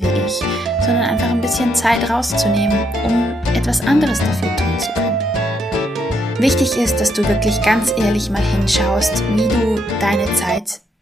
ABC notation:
X:1
M:4/4
L:1/16
Q:"Swing" 1/4=158
K:Dm
V:1 name="Steel-string acoustic guitar"
c4 d2 e4 d6 | B2 z2 d4 e2 g4 f2- | f4 d2 z4 ^c2 ^d2 ^f2 | g2 f2 e2 _e2 ^c2 A2 G2 B2 |
A2 B2 c2 d2 c2 d2 e2 f2 | _e2 c2 z4 e2 G2 c2 e2 | d2 c2 B2 ^G2 A2 c2 d2 e2 |]
V:2 name="Steel-string acoustic guitar"
[D,F,B,DG]2 z2 [D,F,B,DG] z3 [D,F,B,DG]2 z2 [D,F,B,DG] z [B,DG]2 | [E,B,DG]2 z2 [E,B,DG] z3 [E,G,^CEA]2 z2 [E,G,CEA] z [CEA]2 | [D,F,CDA]2 z2 [D,F,CDA] z3 [=B,,^F,A,^D^F]2 z2 [B,,F,A,DF] z [A,DF]2 | [E,B,DG]2 z2 [E,B,DG] z3 [E,G,^CEA]2 z2 [E,G,CEA] z [CEA]2 |
[D,F,CDA]2 z2 [D,F,CDA] z3 [D,F,CDA]2 z2 [D,F,CDA] z [CDA]2 | [F,C_EA]2 z2 [F,CEA] z3 [F,CEA]2 z2 [F,CEA] z [CEA]2 | [D,F,B,DA]2 z2 [D,F,B,DA] z3 [D,F,B,DA]2 z2 [D,F,B,DA] z [B,DA]2 |]
V:3 name="Upright bass" clef=bass
G,,2 z2 F,,4 G,,4 F,,4 | E,,4 D,,4 A,,,4 ^C,,4 | D,,4 B,,,4 =B,,,4 ^F,,4 | E,,2 z2 G,,4 A,,4 ^C,4 |
A,,4 F,,2 z2 D,,2 z2 A,,,4 | F,,,4 B,,,4 A,,,4 C,,4 | B,,,4 D,,4 F,,4 E,,4 |]